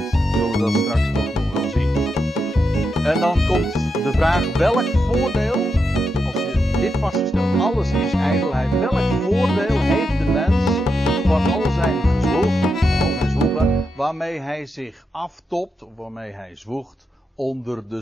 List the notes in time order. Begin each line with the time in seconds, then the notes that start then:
Already playing: G#5
0.13 F#1 A#5, davul low
0.34 A#3 C#4 F#4 A#4, davul high
0.46 davul high
0.54 G#2 C#6, davul high
0.60 D#6
0.67 C#6
0.74 A#3 C#4 F#4 A#4, davul high
0.85 davul high
0.94 C#2 E5, davul low
1.14 G#3 C#4 E4 G#4 D#5, davul high
1.27 C#5, davul high
1.36 G#1 D#5, davul high
1.53 G#3 C#4 E4 G#4 D#5, davul high
1.64 C#5, davul high
1.73 C#2 B4, davul low
1.95 G#3 C#4 E4 G#4 C#5, davul high
2.06 D#5, davul high
2.14 D#2 C#5, davul high
2.35 G#3 C#4 E4 G#4, davul high
2.48 davul high
2.54 G#1 B4, davul low
2.74 G#3 B3 D#4 G#4 C#5
2.83 B4, davul high
2.93 D#2 D#5, davul high
3.13 G#3 B3 D#4 G#4 F#5, davul high
3.24 E5, davul high
3.35 G#1 D#5, davul low
3.47 davul high
3.53 G#3 B3 D#4 G#4 E5, davul high
3.64 F#5, davul high
3.73 D#2 G#5, davul high
3.86 davul high
3.94 G#3 B3 D#4 G#4, davul high
4.06 davul high
4.14 F#1 E5, davul low
4.33 F#3 A#3 C#4 F#4 D#5, davul high
4.44 C#5
4.55 C#2 D#5, davul high
4.59 C#5
4.65 D#5
4.74 F#3 A#3 C#4 F#4 D#5, davul high
4.85 C#5, davul high
4.94 F#1 B4, davul low
5.13 F#3 A#3 C#4 F#4 C#5, davul high
5.25 D#5, davul high
5.34 C#2 C#5, davul high
5.54 F#3 A#3 C#4 F#4, davul high
5.65 davul high
5.74 F#1 E5, davul low
5.94 F#3 A#3 C#4 F#4 D#5, davul high
6.07 C#5, davul high
6.14 C#2 D#5, davul high
6.33 F#3 A#3 C#4 F#4 D#5, davul high
6.47 D#5, davul high
6.54 F#1 C#5, davul low
6.74 F#3 A#3 C#4 F#4, davul high
6.85 davul high
6.94 C#2, davul high
7.06 davul high
7.13 F#3 A#3 C#4 F#4, davul high
7.34 F#2 B3
7.52 F#3 A#3 C#4 F#4
7.66 B3
7.74 C#2 C#4
7.92 F#3 A#3 C#4 D#4 F#4
8.04 C#4
8.13 F#2 A#3
8.30 F#3 A#3 C#4 F#4
8.42 B3
8.51 C#2 A#3
8.71 F#3 A#3 C#4 F#4
8.89 B1 B3
9.10 F#3 A#3 B3 D#4 F#4
9.22 B3
9.31 F#2 C#4
9.49 F#3 B3 D#4 F#4
9.59 C#4
9.68 C#2 C#4
9.76 D#4
9.81 C#4
9.88 E3 G#3 C#4 D#4 E4
10.09 G#1 C#4
10.26 E3 G#3 C#4 E4
10.47 F#2 B3, davul low
10.66 F#3 A#3 C#4 F#4, davul high
10.78 B3, davul high
10.86 C#2 C#4, davul high
10.98 davul high
11.05 F#3 A#3 C#4 D#4 F#4, davul high
11.18 C#4
11.25 F#2 A#3, davul low
11.32 B3
11.37 A#3
11.44 F#3 A#3 C#4 F#4, davul high
11.56 B3, davul high
11.65 C#2 A#3, davul high
11.75 davul high
11.83 F#3 A#3 C#4 F#4, davul high
12.04 B1 B3, davul low
12.22 F#3 A#3 B3 D#4 F#4, davul high
12.34 B3, davul high
12.42 F#2 C#4, davul high
12.54 davul high
12.62 F#3 B3 D#4 F#4, davul high
12.75 E4
12.82 F#1 F#4, davul low
12.93 davul high
13.00 F#3 A#3 C#4 F#4, davul high
13.12 davul high
13.21 C#2, davul high
13.40 F#3 A#3 C#4 F#4, davul high
13.51 davul high
13.59 F#1 F#3 A#3 C#4 F#4, davul low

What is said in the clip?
We zullen dat straks ook nog wel zien. En dan komt de vraag: welk voordeel, als je dit vastgesteld, alles is ijdelheid, welk voordeel heeft de mens van al zijn gezwoeg, van al zijn zwoegen, waarmee hij zich aftopt, of waarmee hij zwoegt onder de